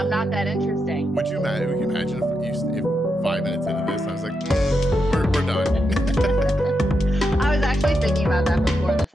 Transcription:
0.00 0.34 G2 medium
0.00 1.15 G2 medium
0.00 0.75 D3 medium
0.00 1.15 D3 medium
0.00 1.15 B3 medium
0.00 0.51 B4 medium
0.13 1.17 G3 medium
0.13 closed hi-hat medium
0.34 1.17 G2 medium
0.34 closed hi-hat medium
0.55 1.17 B3 medium
0.55 1.13 G4 medium
0.55 closed hi-hat medium
0.75 closed hi-hat medium
0.96 1.17 D4 medium
1.07 closed hi-hat medium
1.14 2.82 D2 medium
1.14 4.47 B2 medium
1.14 1.58 D3 medium
1.14 2.82 F#3 medium
1.14 1.36 D5 loud
1.14 closed hi-hat medium
1.21 closed hi-hat medium
1.28 closed hi-hat medium
1.35 2.42 F#3 medium
1.35 1.57 C#5 medium
1.35 closed hi-hat medium
1.42 closed hi-hat medium
1.49 closed hi-hat medium
1.59 1.99 D3 medium
1.59 2.18 B4 medium
1.80 2.84 A3 medium
1.80 closed hi-hat medium
2.00 2.84 D3 medium
2.00 closed hi-hat medium
2.21 2.84 B3 medium
2.21 2.80 D5 medium
2.32 closed hi-hat medium
2.63 2.84 D4 medium
2.63 closed hi-hat medium
2.74 closed hi-hat soft
2.81 4.49 E2 medium
2.81 3.24 E3 medium
2.81 4.49 G3 medium
2.81 3.03 B4 medium
2.81 closed hi-hat medium
2.87 closed hi-hat medium
3.04 4.09 G3 medium
3.04 3.23 C#5 medium
3.16 closed hi-hat medium
3.25 3.66 E3 medium
3.25 3.65 D5 medium
3.46 4.50 B3 medium
3.46 closed hi-hat medium
3.66 4.51 E3 medium
3.66 4.46 E5 medium
3.66 closed hi-hat medium
3.88 4.50 E4 medium
3.88 snare loud
3.88 closed hi-hat medium
4.09 closed hi-hat medium
4.30 4.50 E5 medium
4.41 closed hi-hat soft
4.46 closed hi-hat medium
4.50 4.90 F#1 loud
4.50 4.91 F#2 medium
4.50 4.69 C#5 loud
4.50 kick loud
4.50 closed hi-hat medium
4.50 crash loud
4.56 closed hi-hat medium
4.71 5.76 C#3 medium
4.71 4.90 B4 medium
4.82 closed hi-hat medium
4.92 5.12 F#1 loud
4.92 5.33 F#2 medium
4.92 5.51 A4 medium
5.13 5.24 F#2 loud
5.13 6.17 F#3 medium
5.13 kick loud
5.13 cross-stick medium
5.13 closed hi-hat medium
5.24 5.64 F#2 loud
5.24 kick loud
5.34 6.17 F#2 medium
5.34 snare loud
5.34 closed hi-hat medium
5.55 6.17 A3 medium
5.55 6.14 C#5 medium
5.66 5.95 C#2 loud
5.66 kick loud
5.66 closed hi-hat medium
5.96 6.16 F#1 loud
5.96 6.17 C#4 medium
5.96 cross-stick loud
5.96 closed hi-hat medium
6.07 closed hi-hat soft
6.14 6.57 G1 loud
6.14 6.58 G2 loud
6.14 6.36 B4 loud
6.14 kick loud
6.14 closed hi-hat medium
6.21 closed hi-hat medium
6.38 7.42 D3 medium
6.38 6.57 C#5 medium
6.49 closed hi-hat medium
6.59 6.99 G2 medium
6.59 7.18 B4 medium
6.80 6.90 G1 loud
6.80 7.84 G3 loud
6.80 kick loud
6.80 cross-stick medium
6.80 closed hi-hat medium
6.91 7.23 G1 loud
6.91 kick loud
7.00 7.84 G2 medium
7.00 closed hi-hat medium
7.21 7.32 F#1 loud
7.21 7.84 B3 medium
7.21 7.80 G4 medium
7.21 snare loud
7.21 closed hi-hat medium
7.32 7.42 G1 loud
7.32 kick loud
7.42 7.82 G1 loud
7.42 closed hi-hat medium
7.63 7.84 D4 medium
7.63 cross-stick loud
7.74 closed hi-hat medium
7.81 8.24 D2 loud
7.81 8.24 D3 medium
7.81 8.03 D5 loud
7.81 kick loud
7.81 closed hi-hat medium
7.88 closed hi-hat medium
7.95 closed hi-hat medium
8.01 9.04 F#3 medium
8.01 8.23 C#5 medium
8.01 closed hi-hat medium
8.08 closed hi-hat medium
8.16 closed hi-hat medium
8.25 8.45 D2 loud
8.25 8.66 D3 medium
8.25 8.84 B4 medium
8.46 8.69 D2 loud
8.46 9.04 A3 medium
8.46 kick loud
8.46 cross-stick medium
8.46 closed hi-hat medium
8.57 kick loud
8.67 8.85 E2 loud
8.67 9.04 D3 medium
8.67 snare loud
8.67 closed hi-hat medium
8.83 8.98 D2 loud
8.88 9.04 B3 medium
8.88 9.04 D5 medium
8.99 9.04 D2 loud
8.99 kick loud
8.99 closed hi-hat medium

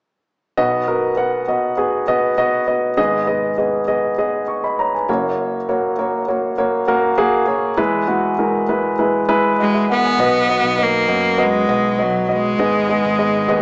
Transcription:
0.57 2.94 B1 medium
0.57 2.94 B2 medium
0.57 0.80 B3 medium
0.57 0.81 F#4 medium
0.57 0.80 D#5 medium
0.88 1.11 B3 medium
0.88 1.11 F#4 medium
0.88 1.10 A#4 medium
1.17 1.40 B3 medium
1.17 1.40 F#4 medium
1.17 1.40 F#5 medium
1.48 1.71 B3 medium
1.48 1.71 F#4 medium
1.48 1.71 D#5 medium
1.77 2.00 B3 medium
1.77 2.00 F#4 medium
1.77 2.01 G#4 medium
2.08 2.31 B3 medium
2.08 2.31 F#4 medium
2.08 2.31 D#5 medium
2.38 2.61 B3 medium
2.38 2.61 F#4 medium
2.38 2.61 D#5 medium
2.67 2.90 B3 medium
2.67 2.90 F#4 medium
2.67 2.91 D#5 medium
2.97 5.04 G#1 medium
2.97 5.04 G#2 medium
2.97 3.21 B3 medium
2.97 3.20 G#4 medium
2.97 3.21 D#5 medium
3.27 3.50 B3 medium
3.27 3.50 G#4 medium
3.27 3.50 D#5 medium
3.58 3.81 B3 medium
3.58 3.81 G#4 medium
3.58 3.81 D#5 medium
3.88 4.11 B3 medium
3.88 4.11 G#4 medium
3.88 4.11 D#5 medium
4.18 4.41 B3 medium
4.18 4.41 G#4 medium
4.18 4.41 D#5 medium
4.48 4.62 C#6 soft
4.64 4.78 D#5 soft
4.64 4.78 B5 medium
4.79 4.93 C#5 soft
4.79 4.93 A#5 medium
4.94 5.22 B4 soft
4.94 5.22 G#5 soft
5.09 7.45 F#1 medium
5.09 7.45 F#2 medium
5.09 5.57 A#3 medium
5.09 5.57 F#4 medium
5.09 5.57 C#5 medium
5.69 5.91 A#3 medium
5.69 5.91 F#4 medium
5.69 5.91 C#5 medium
5.99 6.21 A#3 medium
5.99 6.21 F#4 medium
5.99 6.21 C#5 medium
6.28 6.51 A#3 medium
6.28 6.51 F#4 medium
6.28 6.51 C#5 medium
6.58 6.81 A#3 medium
6.58 6.81 F#4 medium
6.58 6.81 C#5 medium
6.88 7.11 A#3 medium
6.88 7.11 F#4 medium
6.88 7.11 A#4 medium
7.18 7.41 A#3 medium
7.18 7.41 F#4 medium
7.18 7.41 G#4 medium
7.47 7.70 A#3 medium
7.47 7.71 F#4 medium
7.47 7.71 C#5 medium
7.77 10.14 E2 medium
7.77 10.14 E3 medium
7.77 8.01 G#3 medium
7.77 8.01 E4 medium
7.77 8.01 B4 medium
8.08 8.31 G#3 medium
8.08 8.31 E4 medium
8.08 8.31 F#4 medium
8.38 8.61 G#3 medium
8.38 8.61 E4 medium
8.38 8.61 A#4 medium
8.69 8.91 G#3 medium
8.69 8.92 E4 medium
8.69 8.92 B4 medium
8.99 9.22 G#3 medium
8.99 9.21 E4 medium
8.99 9.22 B4 medium
9.28 9.51 G#3 medium
9.28 9.51 E4 medium
9.28 9.51 B4 loud
9.59 9.88 G#3 medium
9.59 9.73 F#4 soft
9.59 9.73 D#5 medium
9.74 9.88 G#4 soft
9.74 9.88 E5 medium
9.90 10.84 B3 medium
9.90 10.04 A#4 soft
9.90 10.04 F#5 medium
10.05 10.33 B4 soft
10.05 10.33 G#5 soft
10.19 10.61 B1 medium
10.19 11.05 B2 medium
10.19 10.42 B3 medium
10.19 10.42 F#4 medium
10.19 10.42 D#5 medium
10.49 10.72 B3 medium
10.49 10.72 F#4 medium
10.49 10.72 D#5 medium
10.64 11.05 B1 medium
10.78 11.01 B3 medium
10.78 11.02 F#4 medium
10.78 11.01 D#5 medium
10.83 11.44 A#3 medium
11.08 11.65 F#2 medium
11.08 11.31 B3 medium
11.08 11.31 F#4 medium
11.08 11.31 D#5 medium
11.38 11.61 B3 medium
11.38 11.61 F#4 medium
11.38 11.61 D#5 medium
11.42 12.04 G#3 medium
11.69 12.55 B1 medium
11.69 11.92 B3 medium
11.69 11.92 F#4 medium
11.69 11.92 D#5 medium
11.99 12.21 B3 medium
11.99 12.22 F#4 medium
11.99 12.22 D#5 medium
12.03 12.33 F#3 medium
12.29 13.62 G#3 medium
12.29 12.52 B3 medium
12.29 12.52 F#4 medium
12.29 12.52 D#5 medium
12.58 13.00 G#1 medium
12.58 13.45 G#2 medium
12.58 12.82 B3 medium
12.58 12.82 G#4 medium
12.58 12.82 D#5 medium
12.89 13.12 B3 medium
12.89 13.12 G#4 medium
12.89 13.12 D#5 medium
13.05 13.46 G#1 medium
13.19 13.42 B3 medium
13.19 13.42 G#4 medium
13.19 13.42 D#5 medium
13.48 13.62 D#2 medium
13.48 13.62 B3 medium
13.48 13.62 G#4 medium
13.48 13.62 D#5 medium

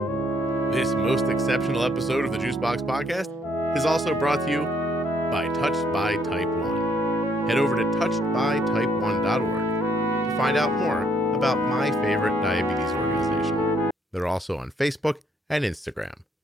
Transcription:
0.06 3.07 C#2 soft
0.06 0.83 G#3 soft
0.06 3.11 E4 soft
0.06 2.99 E4 soft
0.06 2.61 C#5 medium
0.93 1.59 G#3 soft
1.57 1.77 F#3 soft
1.78 2.19 E3 soft
2.19 2.64 F#3 soft
2.62 3.03 G#3 soft
3.03 3.43 E3 soft
3.44 6.60 E2 soft
3.44 6.65 G#3 soft
3.44 10.30 E4 soft
3.44 4.26 G#4 soft
3.44 4.00 E5 medium
4.05 4.24 D#5 medium
4.23 5.04 F#4 soft
4.23 4.63 C#5 medium
4.63 5.02 D#5 medium
5.04 5.82 E4 soft
5.04 5.43 E5 medium
5.43 6.22 B4 medium
5.83 6.23 D#4 soft
6.23 8.17 C#4 medium
6.23 6.64 A4 medium
6.62 12.67 A1 soft
6.62 9.64 C#4 soft
6.62 7.25 B4 medium
7.23 7.41 C#5 medium
7.42 8.23 B4 medium
8.21 9.04 F#4 medium
8.21 8.61 A4 medium
8.62 9.00 B4 medium
9.01 9.83 E4 soft
9.01 9.42 B4 medium
9.40 9.83 A4 medium
9.81 13.91 B3 medium
9.81 11.13 F#4 medium
9.81 10.25 B4 medium
10.42 10.61 A4 medium
10.61 12.99 D#4 medium
10.61 11.02 G#4 medium
11.01 11.39 A4 medium
11.40 12.21 D#4 medium
11.40 11.81 B4 medium
11.79 12.60 G#4 medium
12.20 13.75 C#4 medium
12.59 12.98 F#4 medium
12.97 13.91 G#1 medium
12.97 13.91 E4 medium
12.97 13.55 G#4 medium
13.56 13.76 A4 medium
13.76 13.91 B3 medium
13.76 13.91 G#4 medium

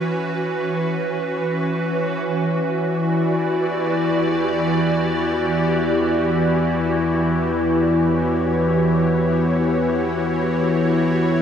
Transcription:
0.00 11.41 E3 medium
0.00 2.25 C#4 medium
0.00 11.41 F#4 medium
0.00 4.86 B4 medium
0.00 2.23 C#5 medium
2.24 11.41 E2 medium
2.24 11.41 E3 medium
2.24 11.41 B3 medium
2.41 11.41 E4 medium
2.59 7.94 D5 medium
2.94 11.41 G4 medium
7.64 11.41 C#5 medium

